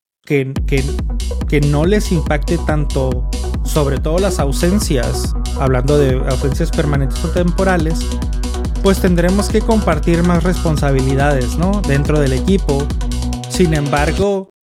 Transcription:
0.56 B2 B3, kick
0.77 B1 B3, open hi-hat
0.88 B1 F#4
0.99 kick
1.09 B3
1.20 B1, open hi-hat
1.31 B1 B4
1.41 B3, kick
1.63 B1 B3, open hi-hat
1.73 B1 F#4
1.84 kick
1.95 B3
2.05 B1, open hi-hat
2.16 B1 B4
2.26 B3, kick
2.48 B1 B3, open hi-hat
2.58 B1 F#4
2.69 kick
2.80 B3
2.90 B1, open hi-hat
3.01 B1 B4
3.11 B3, kick
3.33 B1 B3, open hi-hat
3.44 B1 F#4
3.54 kick
3.65 B3
3.75 B1, open hi-hat
3.86 B1 B4
3.97 B3, kick
4.18 B1 B3, open hi-hat
4.29 B1 F#4
4.39 kick
4.50 B3
4.60 B1, open hi-hat
4.71 B1 B4
4.82 B3, kick
5.03 B1 B3, open hi-hat
5.14 B1 F#4
5.24 kick
5.35 B3
5.46 B1, open hi-hat
5.56 B1 B4
5.67 B3, kick
5.88 B1 B3, open hi-hat
5.99 B1 F#4
6.09 kick
6.20 B3
6.31 B1, open hi-hat
6.41 B1 B4
6.52 B3, kick
6.73 B1 B3, open hi-hat
6.84 B1 F#4
6.94 kick
7.05 B3
7.16 B1, open hi-hat
7.26 B1 B4
7.37 B3, kick, closed hi-hat
7.48 closed hi-hat
7.58 B1 B3, open hi-hat
7.69 B1 F#4, closed hi-hat
7.80 kick, closed hi-hat
7.90 B3, closed hi-hat
8.01 B1, open hi-hat
8.12 B1 B3, closed hi-hat
8.22 B3, kick, closed hi-hat
8.33 closed hi-hat
8.43 B1 B3, open hi-hat
8.54 B1 F#4, closed hi-hat
8.65 kick, closed hi-hat
8.75 B3, closed hi-hat
8.86 B1, open hi-hat
8.97 B1 B3, closed hi-hat
9.07 B3, kick, closed hi-hat
9.18 closed hi-hat
9.28 B1 B3, open hi-hat
9.39 B1 F#4, closed hi-hat
9.50 kick, closed hi-hat
9.61 B3, closed hi-hat
9.71 B1, open hi-hat
9.82 B1 B3, closed hi-hat
9.92 B3, kick, closed hi-hat
10.03 closed hi-hat
10.14 B1 B3, open hi-hat
10.24 B1 F#4, closed hi-hat
10.35 kick, closed hi-hat
10.46 B3, closed hi-hat
10.56 B1, open hi-hat
10.67 B1 B3, closed hi-hat
10.77 B3, kick, closed hi-hat
10.88 closed hi-hat
10.99 B1 B3, open hi-hat
11.10 B1 F#4, closed hi-hat
11.20 kick, closed hi-hat
11.31 B3, closed hi-hat
11.41 B1, open hi-hat
11.52 B1 B3, closed hi-hat
11.63 B3, kick, closed hi-hat
11.73 closed hi-hat
11.84 B1 B3, open hi-hat
11.95 B1 F#4, closed hi-hat
12.05 kick, closed hi-hat
12.16 B3, closed hi-hat
12.26 B1, open hi-hat
12.37 B1 B3, closed hi-hat
12.48 B3, kick, closed hi-hat
12.58 closed hi-hat
12.69 B1 B3, open hi-hat
12.80 B1 F#4, closed hi-hat
12.90 kick, closed hi-hat
13.01 B3, closed hi-hat
13.12 B1, open hi-hat
13.22 B1 B3, closed hi-hat
13.33 B3, closed hi-hat, reverse cymbal
13.44 closed hi-hat
13.54 B1 B3, open hi-hat
13.65 B1 F#4, closed hi-hat
13.75 closed hi-hat
13.86 B3, closed hi-hat
13.97 B1, open hi-hat
14.07 B1 B3, closed hi-hat
14.18 B3, kick, closed hi-hat, tambourine

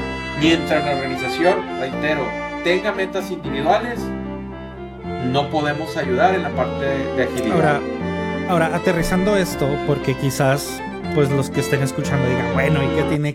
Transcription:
Already playing: C2 C4 E4 G4 A#4 E5
0.42 F2 C4 D4 F4 A4 F5
0.94 C4
1.18 G4 G5
1.43 A4 A5
1.67 F4 F5
1.92 A#1 D4 F4 A#4 D5
2.69 E4 E5
2.82 D4 D5
2.93 A#3 A#4
3.18 G3 G4
3.44 C2 A3 C4 E4 G4 A4
3.96 C2 G3 C4 E4 G4
4.25 D4
4.51 E4
4.77 F4
5.02 F2 F4 A4 F5
5.20 C4
5.37 C3
5.52 E4 A4 E5
5.69 C5
5.87 A4
6.03 F2 D4 A#4 D5
6.20 A#3
6.36 D4 G4
6.53 E2 C#4 A4 C#5
6.70 A#3
6.87 E4
7.03 G4
7.20 A#4
7.28 C4 C5
7.37 E5
7.52 A#3 G4 A#4
7.69 E4
7.76 C4 C5
7.85 A#3
8.01 F2 D4 D5
8.17 A3
8.34 C4
8.50 C4 F4 A4 C5
8.67 A4
8.76 E4 E5
8.83 C5
8.98 A#1 D4 D5
9.16 G3
9.33 D4 G4
9.50 C2 F4 C5 F5
9.68 G3
9.85 C4
10.01 E4 G4 E5
10.19 C4
10.36 C5
10.52 F4 G4 F5
10.65 C4 G4 G5
10.78 A4 A5
10.86 G3
10.92 G4 G5
11.03 F2 F4 F5
11.21 A3
11.29 D4 D5
11.38 C4
11.53 E4 F4 A4 E5
11.72 A4
11.79 C4 C5
11.88 C5
12.03 F2 D4 A#4 D5
12.21 A#3
12.37 D4 G4
12.52 E2 C#4 C#5
12.69 A#3
12.86 E4
13.01 G4 A4

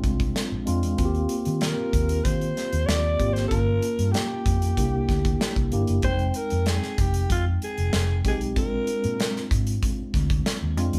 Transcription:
Already playing: G#3 C4 D4 F4
0.04 C2, kick, closed hi-hat
0.20 kick, closed hi-hat
0.36 snare, closed hi-hat
0.52 A#1
0.66 F2 G#3 C4 D4 F4, closed hi-hat
0.83 E2, closed hi-hat
0.97 D#2 A#3 C4 F4 F#4, kick, closed hi-hat
1.05 G4
1.15 closed hi-hat
1.29 closed hi-hat
1.45 D#3, closed hi-hat
1.61 A#4, snare, closed hi-hat
1.93 D#2, kick, closed hi-hat
2.09 closed hi-hat
2.24 D#3 C5, kick, closed hi-hat
2.41 closed hi-hat
2.57 snare, closed hi-hat
2.73 D#2, closed hi-hat
2.86 D#2 D5, snare, closed hi-hat
3.19 G#1 A#3 C4 F4 G4, kick, closed hi-hat
3.33 C5, snare, closed hi-hat
3.48 G1 A#3 C#4 F4 A#4 A5, kick, closed hi-hat
3.82 closed hi-hat
3.99 G2, closed hi-hat
4.12 G4, snare, closed hi-hat
4.46 F2, kick, closed hi-hat
4.62 closed hi-hat
4.77 C2 A#3 D4 E4 G4, kick, closed hi-hat
5.09 D2, kick, snare, closed hi-hat
5.25 kick, closed hi-hat
5.41 snare, closed hi-hat
5.56 C2, kick, closed hi-hat
5.72 G1 A#3 D4 E4 G4, closed hi-hat
5.87 F#1, closed hi-hat
6.02 G#3 C4 D#4 C5 G5, kick, closed hi-hat
6.19 closed hi-hat
6.29 C5
6.34 A#4, closed hi-hat
6.50 F2, closed hi-hat
6.66 G#4, snare, closed hi-hat
6.83 snare
6.98 F1 G4, kick, closed hi-hat
7.14 closed hi-hat
7.30 F2 F4, kick, closed hi-hat
7.62 G#4, closed hi-hat
7.78 F1, closed hi-hat
7.93 F1, snare, closed hi-hat
8.25 B1 G#3 C4 D#4 G4 G#4, kick, closed hi-hat
8.41 closed hi-hat
8.56 A#1 G#3 C4 D4 F4 A#4, kick, closed hi-hat
8.87 closed hi-hat
9.04 A#2, closed hi-hat
9.20 snare, closed hi-hat
9.36 snare
9.51 G#2, kick, closed hi-hat
9.67 closed hi-hat
9.83 kick, closed hi-hat
10.14 D2, kick, snare, closed hi-hat
10.30 kick, closed hi-hat
10.46 snare, closed hi-hat
10.62 D#2
10.77 F2 G#3 C4 D4 F4, closed hi-hat
10.93 E2, closed hi-hat

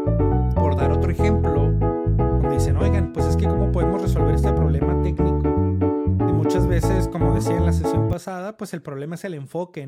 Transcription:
0.06 A1 D5
0.19 F#1 D4 F#4 A4
0.31 B1 A4 F#5
0.56 F2 F#4 D5 A5
0.81 E1 B3 E4 G#4
1.19 E1 B3 E4 G#4
1.44 B3 E4 G#4
1.56 G#1
1.81 B3 E4 G#4
2.06 G#1
2.19 B1 B3 E4 G#4
2.31 B1
2.43 B3 E4 G#4
2.56 F#1
2.69 F1
2.80 E1 B3 E4 B4
3.18 E1 B3 E4 G#4
3.31 E2
3.44 B3 E4 G#4
3.56 B1
3.81 B3 E4 G#4
4.06 B1
4.18 G#1 B3 E4 G#4
4.32 C#2
4.43 B3 E4 G#4
4.56 D#2
4.81 D2 D4 F#4 A4
5.18 D2 D4 F#4 A4
5.44 D4 F#4 A4
5.57 F#2
5.81 D4 F#4 A4
6.07 F#2
6.20 A2 D4 F#4 G#4
6.32 A2
6.45 D4 F#4 A4
6.58 B1
6.70 A#1
6.83 A1 C#4 E4 A4
7.20 A1 C#4 E4 A4
7.33 A2
7.45 C#4 E4 A4
7.58 E2
7.84 C#4 E4 A4
7.96 A2
8.09 A1

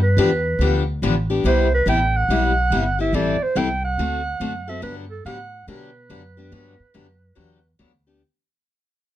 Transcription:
Already playing: G2
0.03 B4
0.17 E2 D3 F3 B3 D4 G4
0.59 D2 D3 F3 B3 D4 G4
1.02 A1 D3 F3 B3 D4 G4
1.30 B3 D4 G4
1.44 C2 C3 G3 B3 E4 G4 C5
1.74 B4
1.86 A1 C3 G3 B3 E4 G4 G5
2.16 F#5
2.28 B1 C3 G3 B3 E4 G4
2.70 G1 C3 G3 B3 E4 G4
2.99 B3 E4 G4 E5
3.13 A1 E3 G3 C4 E4 A4 D5
3.40 C5, muted upright bass stroke
3.55 C2 E3 G3 C4 E4 A4 G5
3.84 F#5
3.98 D2 D3 A3 C4 F#4 A4
4.40 F#2 D3 A3 C4 F#4 A4
4.68 C4 F#4 A4 E5
4.82 G2 D3 F#3 B3 D4 G4 B4
5.10 A4
5.25 A2 D3 F#3 B3 D4 G4 F#5
5.67 B2 D3 F#3 B3 D4 G4 B4
6.09 F#2 D3 F#3 B3 D4 G4
6.37 B3 D4 G4
6.52 G2 D3 F#3 B3 D4 G4
6.79 muted upright bass stroke
6.94 F#2 D3 F#3 B3 D4 G4
7.35 E2 D3 F#3 B3 D4 G4
7.79 D2 D3 F#3 B3 D4 G4
8.07 B3 D4 G4

